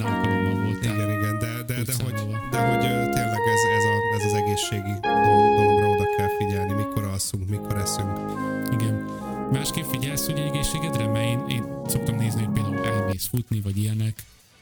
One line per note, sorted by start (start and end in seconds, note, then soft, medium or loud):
0.03 0.74 F#2 medium
0.03 0.34 D#3 medium
0.03 0.70 A#3 medium
0.03 0.34 A#3 medium
0.03 0.84 A#4 medium
0.87 1.66 D#4 medium
0.87 1.66 D#5 medium
2.11 2.30 C#4 medium
2.11 2.21 C#5 medium
2.32 2.52 C#4 medium
2.32 2.51 C#5 medium
2.52 3.24 C#2 medium
2.52 2.84 F3 medium
2.52 2.84 A#3 medium
2.52 3.34 F4 medium
2.52 3.33 F5 loud
3.35 4.17 A#4 medium
3.35 4.16 A#5 loud
4.19 4.59 G#4 medium
4.19 4.59 G#5 loud
4.62 4.82 F4 medium
4.62 4.81 F5 medium
4.82 5.03 F4 medium
4.82 4.92 F5 medium
5.02 5.73 C#2 medium
5.02 5.34 F3 medium
5.02 5.35 A#3 medium
5.02 6.65 G#4 loud
5.02 6.65 G#5 loud
6.68 7.07 C#4 medium
6.68 7.07 C#5 medium
7.51 9.17 G#1 medium
7.51 8.32 D#3 medium
7.51 8.31 G#3 medium
7.51 8.31 C4 medium
7.51 8.31 G#4 medium
8.34 9.17 D#3 medium
8.34 9.17 C4 medium
8.34 9.16 C5 medium
9.19 10.04 C2 soft
9.19 10.04 D#3 medium
9.19 9.60 G#3 medium
9.19 10.04 C4 medium
9.19 9.61 G#4 medium
9.64 9.74 C4 medium
9.64 9.85 C5 medium
9.85 10.06 C4 soft
9.85 9.97 C5 medium
10.06 12.31 C#2 soft
10.06 10.14 C#3 soft
10.06 12.31 F3 soft
10.06 11.80 C#4 medium
10.06 12.35 C#4 medium
10.06 11.77 C#5 medium
10.16 10.22 C#3 soft
10.24 10.30 C#3 soft
10.32 10.38 C#3 soft
10.39 10.46 C#3 soft
10.47 10.54 C#3 soft
10.55 10.61 C#3 soft
10.62 10.68 C#3 soft
10.70 10.76 C#3 soft
10.77 10.83 C#3 soft
10.85 10.91 C#3 soft
10.92 10.99 C#3 soft
11.00 11.07 C#3 soft
11.08 11.15 C#3 soft
11.16 11.23 C#3 soft
11.24 11.31 C#3 soft
11.32 11.37 C#3 soft
11.38 11.45 C#3 soft
11.46 11.53 C#3 medium
11.54 11.61 C#3 medium
11.62 11.69 C#3 medium
11.70 11.77 C#3 medium
11.78 11.85 C#3 medium
11.78 12.21 A#3 medium
11.83 11.92 C#3 medium
11.83 12.23 A#4 medium
11.93 12.00 C#3 medium
12.01 12.08 C#3 medium
12.09 12.15 C#3 medium
12.17 12.24 C#3 medium
12.24 12.31 C#3 medium
12.24 12.45 G#3 soft
12.24 12.47 G#4 medium
12.32 12.38 C#3 medium
12.40 12.47 C#3 medium
12.47 12.54 C#3 medium
12.47 12.64 C#4 soft
12.47 12.68 C#5 medium
12.55 12.63 C#3 medium
12.66 13.13 F#1 medium
12.66 13.13 F#3 medium
12.66 13.13 A#3 medium
12.66 13.13 C#4 medium
12.70 13.13 C#5 medium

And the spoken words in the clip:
alkalommal volt. Igen, igen, de, de, de, hogy, de hogy tényleg ez, ez, a, ez az egészségi dologra oda kell figyelni, mikor alszunk, mikor eszünk. Igen. Másképp figyelsz úgy egészségedre, mert én, én szoktam nézni, hogy például elmész futni, vagy ilyenek,